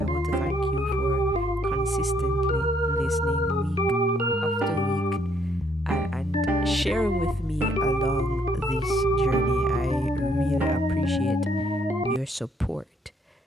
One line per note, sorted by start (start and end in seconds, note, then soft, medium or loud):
0.03 0.45 D#2 medium
0.08 0.50 F4 medium
0.32 0.46 D#3 medium
0.32 0.46 C#4 medium
0.32 0.46 G4 medium
0.32 0.46 C5 medium
0.47 0.89 C#2 medium
0.47 0.77 G4 medium
0.78 0.92 G#4 medium
0.89 1.31 C2 medium
0.89 1.35 G4 medium
1.32 1.74 G#1 medium
1.32 1.63 F4 medium
1.64 2.50 G4 medium
1.75 2.17 A#1 medium
2.18 2.60 C2 medium
2.49 3.51 A#4 loud
2.61 3.03 D2 medium
3.04 3.46 D#2 medium
3.47 3.89 F2 medium
3.47 3.62 G#4 medium
3.77 4.16 G4 loud
3.90 4.32 A#2 medium
4.20 4.63 A#4 loud
4.33 4.74 G#2 medium
4.61 5.16 D4 medium
4.61 5.16 G4 medium
4.61 4.70 A#4 medium
4.75 5.17 G2 medium
4.75 5.16 G4 medium
5.18 5.60 F2 medium
5.61 6.03 D#2 medium
5.90 6.03 G#3 medium
5.90 6.03 D4 medium
5.90 6.03 G4 medium
6.04 6.46 F2 medium
6.34 6.82 D4 medium
6.47 6.89 C2 medium
6.47 6.72 G#3 medium
6.47 6.72 D4 medium
6.47 6.73 G4 medium
6.87 7.31 F1 medium
6.87 6.91 D#4 medium
6.92 7.31 F4 medium
7.32 7.74 G1 medium
7.61 7.74 D#3 medium
7.61 7.74 A3 medium
7.61 7.75 D4 medium
7.61 7.68 A4 loud
7.75 8.17 A1 medium
7.75 8.20 G4 loud
8.18 8.60 A#1 medium
8.18 8.48 F4 medium
8.47 8.54 G4 medium
8.60 9.02 A1 medium
8.60 8.79 A4 medium
8.82 8.90 F#4 medium
8.90 9.31 G4 loud
9.04 9.46 A#1 medium
9.32 9.46 D#3 medium
9.32 9.46 A3 medium
9.32 9.46 D4 medium
9.32 9.76 G4 loud
9.46 9.88 C2 medium
9.75 9.90 F4 medium
9.89 10.03 D2 medium
9.89 10.19 D4 medium
10.03 10.18 C2 medium
10.17 10.31 A1 medium
10.17 10.58 C#4 medium
10.32 10.74 D#2 medium
10.60 10.74 D#3 medium
10.60 10.74 C#4 medium
10.60 11.05 D#4 medium
10.60 10.74 G4 medium
10.60 10.74 C5 medium
10.74 11.16 F2 medium
11.03 11.43 C#4 medium
11.18 11.60 G2 medium
11.46 11.90 D#4 medium
11.61 12.03 G#2 medium
11.90 12.04 F4 medium
12.04 12.16 A#2 medium
12.04 12.16 G4 medium